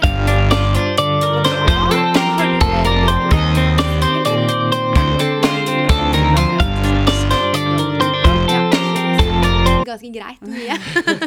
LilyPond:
<<
  \new Staff \with { instrumentName = "Clean electric guitar" } { \time 7/8 \key g \minor \tempo 4 = 128 f''4 d''8 c''8 d''4 c''8 | c''8 a'8 bes'4 a'8 bes'8 c''8 | ees''4 d''8 c''8 d''4 c''8 | c''8 a'8 c''4 a'8 bes'8 c''8 |
f''4 d''8 c''8 d''4 c''8 | c''8 a'8 bes'4 a'8 bes'8 c''8 | }
  \new Staff \with { instrumentName = "Clean electric guitar" } { \time 7/8 \key g \minor << { r8 d'8 f'8 d'4 bes'8 d'8 | r8 c'8 g'8 c'4 d''8 c'8~ | c'8 c'8 g'8 c'4 c''8 c'8~ | c'8 c'8 f'8 c'2 |
r8 d'8 f'8 d'4 bes'8 c'16 d'16 | r8 c'8 g'8 c'4 d''8 c'8 | } \\ { g,2 d4. | f2 f4. | ees2 bes,4. | d2 r8 ees8 f8 |
g,2 d4. | f2 f4. | } >> }
  \new Staff \with { instrumentName = "Fingered electric bass" } { \clef bass \time 7/8 \key g \minor g,,2 r4. | f,,8 r4. f,,4. | ees,2 r4. | d,8 r4. d,4. |
g,,2 r4. | f,,8 r4. f,,4. | }
  \new DrumStaff \with { instrumentName = "Drums" } \drummode { \time 7/8 <hh bd>8 hh8 <hh sn>8 hh8 hh8 hh8 <hh sn>8 | <hh bd>8 hh8 <hh sn>8 hh8 <hh bd>8 hh8 hh8 | <hh bd>8 hh8 <hh sn>8 hh8 hh8 hh8 hh8 | <hh bd>8 hh8 <hh sn>8 hh8 <hh bd sn>8 hh8 hh8 |
<hh bd>8 hh8 <hh sn>8 <hh sn>8 hh8 hh8 hh8 | <hh bd>8 hh8 <hh sn>8 hh8 <hh bd>8 hh8 hh8 | }
>>